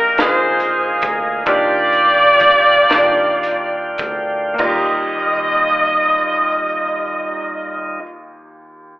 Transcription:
Already playing: fingered electric bass A#1, grand piano A#2 A#3 D#4 G4 A#4, saxophone section A#4, tonewheel organ A#4 D#5 G5
0.17 fingered electric bass A#1, grand piano A#2 A#3 D#4 F4 G#4, saxophone section D#4 G#4 C5, tonewheel organ F5 G#5, snare, closed hi-hat
0.60 closed hi-hat
1.02 fingered electric bass D2, kick, closed hi-hat
1.46 fingered electric bass D#2, grand piano D#3 D4 D#4 F4 G4, saxophone section F4 G4 D5, tonewheel organ D5 G5, kick, closed hi-hat
1.93 closed hi-hat
2.40 kick, snare, closed hi-hat
2.89 fingered electric bass D#2, grand piano D4 D#4 F4 A#4, snare, closed hi-hat
3.43 closed hi-hat
3.98 fingered electric bass D2, kick, closed hi-hat
4.54 grand piano A#3 D#4
4.58 grand piano D#2 F4, fingered electric bass D#2, tonewheel organ G3 D#4 F4 D#5, saxophone section D#5, kick, crash
4.65 grand piano G4

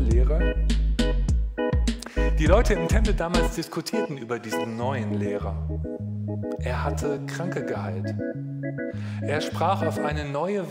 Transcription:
Already playing: sub bass B1
0.11 sub bass G#1, kick, closed hi-hat
0.40 tonewheel organ B3 D#4 G#4 B4
0.55 sub bass G#1
0.70 snare, closed hi-hat
0.99 sub bass F#1, tonewheel organ B3 D#4 G#4 B4, snare
1.28 kick, closed hi-hat
1.58 tonewheel organ B3 D#4 G#4 B4
1.73 kick, cross-stick
1.87 snare, closed hi-hat
2.16 sub bass G#1, tonewheel organ B3 D#4 G#4 B4
2.46 sub bass E1, kick, closed hi-hat
2.75 tonewheel organ B3 E4 G#4 B4
2.91 sub bass E1, kick
3.05 snare, closed hi-hat
3.34 sub bass F#1, tonewheel organ B3 E4 G#4 B4, snare
3.93 tonewheel organ B3 E4 G#4 B4
4.52 tonewheel organ B3 E4 G#4 B4
4.82 tonewheel organ G#2
5.10 tonewheel organ D#4 G#4
5.25 tonewheel organ B3 D#4 G#4
5.40 tonewheel organ D#2
5.69 tonewheel organ D#4 G#4
5.84 tonewheel organ B3 D#4 G#4
5.99 tonewheel organ G#2
6.28 tonewheel organ D#4 G#4
6.43 tonewheel organ B3 D#4 G#4
6.58 tonewheel organ D#2
6.87 tonewheel organ D#4 G#4
7.02 tonewheel organ B3 D#4 G#4
7.17 tonewheel organ C#3
7.46 tonewheel organ C#4 E4
7.60 tonewheel organ B3 C#4 E4
7.76 tonewheel organ G#2
8.04 tonewheel organ C#4 E4
8.19 tonewheel organ B3 C#4 E4
8.34 tonewheel organ C#3
8.63 tonewheel organ C#4 E4
8.78 tonewheel organ B3 C#4 E4
8.93 tonewheel organ G#2
9.22 tonewheel organ C#4 E4
9.37 tonewheel organ B3 C#4 E4
9.52 tonewheel organ G#2
9.81 tonewheel organ B3 D#4
9.96 tonewheel organ G#3 B3 D#4
10.11 tonewheel organ D#2

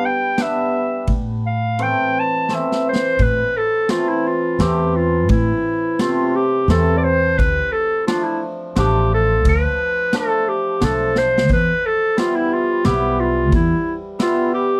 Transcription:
Already playing: hammered dulcimer G3
0.05 clarinet G5
0.37 hammered dulcimer G3 B3 D4, snare, ride
0.42 clarinet E5
1.07 upright bass A2, kick, ride
1.46 clarinet F5
1.79 hammered dulcimer E3 A3 C4, clarinet G5, ride
2.20 clarinet A5
2.49 hammered dulcimer E3 A3 C4, snare
2.55 clarinet E5
2.72 snare
2.89 clarinet C5
2.96 snare
3.19 upright bass A2, clarinet B4, kick, ride
3.57 clarinet A4
3.89 hammered dulcimer E3 A3 C4, clarinet F4, snare, ride
4.09 clarinet E4
4.28 clarinet F4
4.59 upright bass E2, hammered dulcimer E3 A3 C4, clarinet G4, snare, ride
4.96 clarinet F4
5.29 upright bass A2, clarinet E4, kick, ride
5.99 hammered dulcimer C3 A3 C4, clarinet F4, snare, ride
6.36 clarinet G4
6.68 upright bass E2, hammered dulcimer E3 A3 C4, clarinet A4, snare, ride
6.97 clarinet D5
7.04 clarinet C5
7.38 upright bass D2, clarinet B4, kick, ride
7.72 clarinet A4
8.07 hammered dulcimer F3 A3 D4, clarinet F4, snare, ride
8.24 clarinet E4
8.76 upright bass A1, hammered dulcimer F3 A3 D4, clarinet G4, snare, ride
9.14 clarinet A4
9.45 upright bass D2, clarinet B4, kick, ride
10.13 hammered dulcimer F3 A3 D4, clarinet A4, snare, ride
10.48 clarinet G4
10.81 upright bass B1, hammered dulcimer F3 A3 D4, clarinet A4, snare, ride
11.16 clarinet C5, snare
11.38 snare
11.49 upright bass E2, kick, ride
11.53 clarinet B4
11.86 clarinet A4
12.17 hammered dulcimer G3 B3 E4, clarinet F4, snare, ride
12.36 clarinet E4
12.54 clarinet F4
12.84 upright bass B1, hammered dulcimer G3 B3 E4, clarinet G4, snare, ride
13.20 clarinet F4
13.52 upright bass E2, clarinet E4, kick, ride
14.19 hammered dulcimer G3 B3 E5, clarinet F4, snare, ride
14.54 clarinet G4

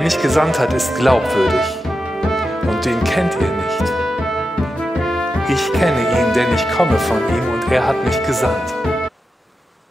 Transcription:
Already playing: hurdy-gurdy D3 A3, trumpet G4
0.10 lute F3, trumpet F4, frame drum
0.29 hurdy-gurdy D3 A3, lute A3, trumpet A4, frame drum
0.49 lute B3, trumpet B4
0.68 lute C4, trumpet C5, frame drum
0.88 lute C4
1.07 lute B3, trumpet B4, frame drum
1.14 trumpet C5
1.21 lute B3, trumpet B4
1.27 frame drum
1.45 lute A3, trumpet A4, frame drum
1.52 lute A3
1.57 lute A3
1.85 lute G3, trumpet G4, frame drum
2.05 lute G3
2.23 lute A3, trumpet A4, frame drum
2.43 lute E3, trumpet E4, frame drum
2.63 lute F3, trumpet F4, frame drum
2.84 lute F3, trumpet F4
2.96 lute A3
3.01 lute G3, trumpet G4, frame drum
3.37 trumpet B4, frame drum
3.41 lute A3, trumpet A4
3.60 lute A3, frame drum
3.80 lute B3, trumpet B4, frame drum
3.99 lute B3
4.18 lute A3, trumpet A4, frame drum
4.37 lute E3
4.57 lute D3, trumpet D4, frame drum
4.75 lute E3, recorder E4, trumpet E4, frame drum
4.95 hurdy-gurdy D3 A3, lute F3, recorder F4, frame drum
4.99 trumpet F4
5.34 lute G3, recorder G4, trumpet G4, frame drum
5.44 recorder A4
5.51 recorder G4
5.68 trumpet B4
5.73 lute A3, recorder A4, frame drum
5.77 trumpet A4
5.87 lute A3
5.94 recorder A4, frame drum
6.00 lute A3
6.12 lute B3, recorder B4, trumpet B4, frame drum
6.45 recorder B4
6.51 lute A3, recorder A4, trumpet A4, frame drum
6.71 lute A3
6.90 lute G3, recorder G4, trumpet G4, frame drum
7.08 lute E3, trumpet E4, frame drum
7.28 lute F3, recorder F4, trumpet F4, frame drum
7.36 trumpet E4
7.41 lute F3, recorder F4, trumpet F4
7.67 lute G3, recorder G4, trumpet G4, frame drum
7.88 recorder G4
8.06 lute A3, trumpet A4, recorder A4, frame drum
8.25 lute A3, recorder B4, frame drum
8.29 recorder A4
8.37 lute C4
8.45 lute B3, trumpet B4, recorder B4, frame drum
8.65 recorder B4, frame drum
8.84 lute A3, recorder A4, trumpet A4, frame drum
9.04 lute A3

